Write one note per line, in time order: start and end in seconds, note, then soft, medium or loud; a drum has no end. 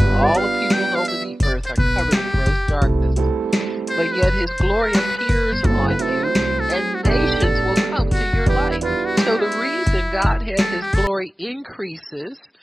0.00 0.27 G1 loud
0.00 0.25 G3 medium
0.00 0.25 B3 medium
0.00 0.25 D4 medium
0.00 0.26 F4 medium
0.00 0.26 B4 loud
0.00 0.26 B4 medium
0.24 0.39 D5 medium
0.34 1.29 G3 medium
0.34 1.30 B3 medium
0.34 1.30 D4 medium
0.34 1.30 F4 medium
0.34 1.31 B4 medium
0.34 0.75 F5 loud
0.34 closed hi-hat medium
0.70 0.97 G5 loud
0.70 snare loud
0.70 closed hi-hat medium
0.95 1.07 F5 loud
1.05 1.23 E5 loud
1.05 closed hi-hat medium
1.40 1.52 D5 loud
1.40 kick loud
1.40 closed hi-hat medium
1.63 1.71 C5 medium
1.63 closed hi-hat medium
1.76 2.04 B1 medium
1.76 2.16 B4 loud
1.76 kick loud
1.76 closed hi-hat medium
1.98 closed hi-hat medium
2.11 2.83 G4 loud
2.11 snare loud
2.11 closed hi-hat loud
2.34 kick medium
2.46 kick loud
2.46 closed hi-hat medium
2.68 kick medium
2.68 closed hi-hat soft
2.81 3.27 C2 loud
2.81 3.07 G3 medium
2.81 3.08 A3 medium
2.81 3.08 C4 medium
2.81 3.08 E4 medium
2.81 3.09 A4 medium
2.81 kick loud
2.81 closed hi-hat medium
3.16 4.12 G3 medium
3.16 4.12 A3 medium
3.16 4.12 C4 medium
3.16 4.12 E4 medium
3.16 4.13 A4 loud
3.16 closed hi-hat medium
3.53 snare loud
3.53 closed hi-hat medium
3.87 4.14 C5 medium
3.87 closed hi-hat medium
4.12 4.46 B4 medium
4.22 kick loud
4.22 closed hi-hat medium
4.47 4.84 C5 medium
4.58 kick medium
4.58 closed hi-hat medium
4.83 4.98 A#4 medium
4.93 5.17 B4 loud
4.93 snare loud
4.93 closed hi-hat medium
5.18 5.55 B4 medium
5.29 kick loud
5.29 open hi-hat medium
5.52 5.62 G1 medium
5.52 5.68 C5 medium
5.63 5.92 F#1 loud
5.63 5.89 F#3 medium
5.63 5.90 A3 medium
5.63 5.90 C4 medium
5.63 5.90 E4 medium
5.63 5.90 A4 medium
5.63 5.87 A4 medium
5.63 kick loud
5.63 closed hi-hat medium
5.88 6.03 B4 medium
5.99 6.94 F#3 medium
5.99 6.94 A3 medium
5.99 6.95 C4 medium
5.99 6.95 E4 medium
5.99 6.26 A4 medium
5.99 6.08 B4 medium
5.99 closed hi-hat medium
6.08 6.99 C5 medium
6.24 6.61 C5 medium
6.35 6.62 C2 medium
6.35 snare loud
6.35 closed hi-hat medium
6.60 6.75 A4 loud
6.70 6.96 G#4 medium
6.70 closed hi-hat medium
6.95 7.01 F#4 medium
7.04 7.33 B1 loud
7.04 8.20 G3 medium
7.04 8.20 B3 medium
7.04 8.20 D4 medium
7.04 8.21 D#4 medium
7.04 7.14 G#4 medium
7.04 7.10 A4 medium
7.04 kick loud
7.04 closed hi-hat medium
7.09 7.45 G4 medium
7.14 8.24 A4 medium
7.40 7.69 A1 loud
7.40 7.88 A4 loud
7.40 kick medium
7.40 closed hi-hat medium
7.76 snare loud
7.76 closed hi-hat loud
7.99 kick medium
8.11 8.45 F#4 medium
8.11 kick medium
8.11 open hi-hat medium
8.33 kick medium
8.46 8.91 E2 loud
8.46 8.72 G3 medium
8.46 8.72 B3 medium
8.46 8.73 D4 medium
8.46 8.73 E4 medium
8.46 8.68 G4 medium
8.46 8.73 B4 medium
8.46 kick loud
8.46 closed hi-hat medium
8.71 8.76 E4 medium
8.81 8.89 F3 medium
8.81 9.77 B3 medium
8.81 9.77 D4 medium
8.81 9.77 E4 medium
8.81 9.07 F4 medium
8.81 9.77 B4 medium
8.81 closed hi-hat medium
8.87 9.79 G3 medium
9.06 9.18 F#4 medium
9.17 9.42 G4 medium
9.17 snare loud
9.17 closed hi-hat medium
9.41 10.46 E4 loud
9.52 closed hi-hat medium
9.87 kick loud
9.87 closed hi-hat loud
10.22 kick loud
10.22 closed hi-hat medium
10.57 10.80 A4 loud
10.57 snare loud
10.57 closed hi-hat loud
10.82 10.96 G4 loud
10.93 11.07 A4 loud
10.93 kick loud
10.93 open hi-hat medium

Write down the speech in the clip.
All the peoples over the earth are covered in gross darkness. But yet his glory appears on you, and nations will come to your light. So the reason God has his glory increases